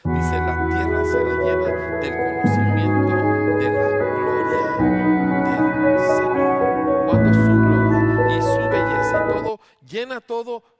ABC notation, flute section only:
X:1
M:3/4
L:1/8
Q:1/4=77
K:E
V:1 name="Flute section"
f2 e2 e f | g2 g2 d2 | f2 g2 f2 | e2 a2 g z |]